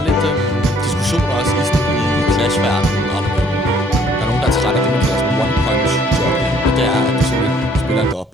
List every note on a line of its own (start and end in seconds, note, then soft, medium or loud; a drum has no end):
0.00 0.10 C4 medium
0.00 0.09 F#4 medium
0.07 0.27 G1 medium
0.07 4.44 D3 medium
0.07 2.24 G3 medium
0.07 8.13 G3 medium
0.07 2.24 D4 medium
0.07 3.89 D4 medium
0.07 8.13 D4 medium
0.07 2.24 F#4 medium
0.07 4.44 F#4 medium
0.07 0.15 A4 medium
0.07 8.13 B4 medium
0.07 3.89 D5 loud
0.07 muted clean electric guitar stroke soft
0.07 kick loud
0.07 crash medium
0.07 muted conga medium
0.17 2.28 B4 medium
0.21 0.35 D4 medium
0.21 0.36 F#4 medium
0.21 0.35 B4 medium
0.36 0.45 G2 loud
0.36 0.46 D4 medium
0.36 0.47 F#4 medium
0.36 0.47 B4 medium
0.36 open hi-hat medium
0.49 0.60 G2 loud
0.49 muted clean electric guitar stroke medium
0.49 closed hi-hat soft
0.63 0.94 G1 loud
0.63 muted clean electric guitar stroke soft
0.63 kick loud
0.63 snare loud
0.63 closed hi-hat medium
0.63 tambourine loud
0.63 high conga medium
0.76 0.89 D4 medium
0.76 0.89 F#4 medium
0.76 0.90 B4 medium
0.90 1.10 G2 loud
0.90 muted clean electric guitar stroke soft
0.90 open hi-hat medium
1.04 muted clean electric guitar stroke soft
1.04 closed hi-hat medium
1.04 low conga medium
1.18 1.37 G1 medium
1.18 muted clean electric guitar stroke soft
1.18 kick loud
1.18 closed hi-hat medium
1.18 muted conga medium
1.32 1.43 D4 medium
1.32 1.43 F#4 medium
1.32 1.42 D5 medium
1.45 1.65 G2 medium
1.45 1.59 D4 medium
1.45 1.58 F#4 medium
1.45 1.58 B4 medium
1.45 open hi-hat medium
1.45 low conga medium
1.59 muted clean electric guitar stroke soft
1.59 closed hi-hat soft
1.73 1.92 F1 medium
1.73 muted clean electric guitar stroke soft
1.73 kick loud
1.73 snare loud
1.73 closed hi-hat medium
1.73 tambourine medium
1.73 high conga medium
1.87 1.99 D4 medium
1.87 2.00 F#4 medium
1.87 2.01 D5 medium
1.87 high conga loud
2.00 2.20 F#1 medium
2.00 muted clean electric guitar stroke soft
2.00 open hi-hat medium
2.14 muted clean electric guitar stroke medium
2.14 closed hi-hat medium
2.14 high conga medium
2.27 2.47 G1 medium
2.27 4.43 G3 medium
2.27 4.43 D4 medium
2.27 4.44 F#4 medium
2.27 4.44 B4 medium
2.27 muted clean electric guitar stroke soft
2.27 kick loud
2.27 closed hi-hat medium
2.27 muted conga medium
2.42 2.55 D4 medium
2.42 2.56 F#4 medium
2.42 2.55 B4 medium
2.56 2.65 G2 loud
2.56 2.66 D4 medium
2.56 2.67 F#4 medium
2.56 2.67 B4 medium
2.56 open hi-hat medium
2.56 muted conga soft
2.68 2.79 G2 loud
2.68 muted clean electric guitar stroke medium
2.68 closed hi-hat medium
2.83 3.02 G1 loud
2.83 muted clean electric guitar stroke soft
2.83 kick loud
2.83 snare loud
2.83 closed hi-hat medium
2.83 tambourine loud
2.83 high conga medium
2.96 3.09 D4 medium
2.96 3.09 F#4 medium
2.96 3.10 B4 medium
3.10 3.29 G2 loud
3.10 muted clean electric guitar stroke soft
3.10 open hi-hat medium
3.24 muted clean electric guitar stroke soft
3.24 closed hi-hat medium
3.24 low conga medium
3.38 3.56 G1 loud
3.38 muted clean electric guitar stroke soft
3.38 kick loud
3.38 closed hi-hat medium
3.38 muted conga medium
3.52 3.63 D4 medium
3.52 3.63 F#4 medium
3.52 3.62 D5 medium
3.65 3.84 G2 loud
3.65 3.85 D4 medium
3.65 3.80 F#4 medium
3.65 3.78 B4 loud
3.65 open hi-hat medium
3.65 low conga medium
3.79 muted clean electric guitar stroke soft
3.79 closed hi-hat soft
3.92 4.11 A#1 medium
3.92 4.46 F#4 medium
3.92 4.46 F#5 medium
3.92 muted clean electric guitar stroke soft
3.92 kick loud
3.92 snare loud
3.92 closed hi-hat medium
3.92 tambourine medium
3.92 high conga medium
4.07 4.19 D4 medium
4.07 4.21 F#4 medium
4.07 4.20 D5 medium
4.07 high conga loud
4.21 4.39 B1 medium
4.21 muted clean electric guitar stroke soft
4.21 open hi-hat medium
4.34 muted clean electric guitar stroke soft
4.34 closed hi-hat soft
4.34 high conga medium
4.46 4.66 C2 loud
4.46 6.61 C3 medium
4.46 8.13 C3 medium
4.46 6.62 C4 medium
4.46 8.13 E4 medium
4.46 6.62 E4 medium
4.46 4.54 A#4 medium
4.46 8.13 E5 loud
4.46 muted clean electric guitar stroke soft
4.46 kick loud
4.46 closed hi-hat medium
4.46 muted conga medium
4.55 6.66 B4 loud
4.61 4.74 E4 medium
4.61 4.75 G4 medium
4.61 4.74 B4 medium
4.75 4.84 C3 loud
4.75 4.85 E4 medium
4.75 4.86 G4 medium
4.75 4.86 B4 loud
4.75 open hi-hat medium
4.75 muted conga soft
4.88 4.97 C3 loud
4.88 muted clean electric guitar stroke medium
4.88 closed hi-hat medium
5.01 5.21 C2 loud
5.01 muted clean electric guitar stroke soft
5.01 kick loud
5.01 snare loud
5.01 closed hi-hat medium
5.01 tambourine loud
5.01 high conga medium
5.15 5.27 E4 medium
5.15 5.28 G4 medium
5.15 5.29 B4 medium
5.28 5.48 C3 loud
5.28 muted clean electric guitar stroke soft
5.28 open hi-hat medium
5.42 muted clean electric guitar stroke medium
5.42 closed hi-hat soft
5.42 low conga medium
5.56 5.75 C2 loud
5.56 muted clean electric guitar stroke soft
5.56 kick loud
5.56 closed hi-hat medium
5.56 muted conga medium
5.69 5.81 E4 medium
5.69 5.81 G4 medium
5.69 5.80 C5 medium
5.83 6.03 C3 medium
5.83 5.97 E4 medium
5.83 5.97 G4 medium
5.83 5.96 B4 loud
5.83 open hi-hat medium
5.83 low conga medium
5.97 muted clean electric guitar stroke soft
5.97 closed hi-hat soft
6.11 6.30 A#1 loud
6.11 muted clean electric guitar stroke medium
6.11 kick loud
6.11 snare loud
6.11 closed hi-hat medium
6.11 tambourine medium
6.11 high conga medium
6.24 6.37 E4 medium
6.24 6.38 G4 medium
6.24 6.38 C5 medium
6.24 high conga loud
6.38 6.58 B1 medium
6.38 muted clean electric guitar stroke soft
6.38 open hi-hat medium
6.52 muted clean electric guitar stroke soft
6.52 closed hi-hat soft
6.52 high conga medium
6.64 6.85 C2 loud
6.64 8.13 C3 medium
6.64 8.13 C4 medium
6.64 8.13 E4 medium
6.64 8.13 B4 medium
6.64 kick loud
6.64 closed hi-hat medium
6.64 muted conga medium
6.79 6.92 E4 medium
6.79 6.92 G4 medium
6.79 6.93 B4 medium
6.93 7.03 C3 loud
6.93 7.04 E4 medium
6.93 7.04 G4 medium
6.93 7.05 B4 medium
6.93 open hi-hat medium
7.06 7.17 C3 loud
7.06 muted clean electric guitar stroke soft
7.06 closed hi-hat medium
7.20 7.39 C2 loud
7.20 kick loud
7.20 snare loud
7.20 closed hi-hat medium
7.20 tambourine loud
7.20 high conga medium
7.33 7.46 E4 medium
7.33 7.47 G4 medium
7.33 7.48 B4 medium
7.47 7.66 C3 loud
7.47 muted clean electric guitar stroke soft
7.47 open hi-hat medium
7.61 muted clean electric guitar stroke soft
7.61 closed hi-hat medium
7.61 low conga medium
7.75 7.85 C2 loud
7.75 muted clean electric guitar stroke soft
7.75 kick loud
7.75 closed hi-hat medium
7.75 muted conga medium
7.88 7.98 C3 loud
7.88 8.00 E4 medium
7.88 8.00 G4 medium
7.88 7.99 C5 medium
8.02 8.11 C2 loud
8.02 8.13 E4 medium
8.02 8.13 G4 medium
8.02 8.13 B4 medium
8.02 open hi-hat medium
8.02 low conga medium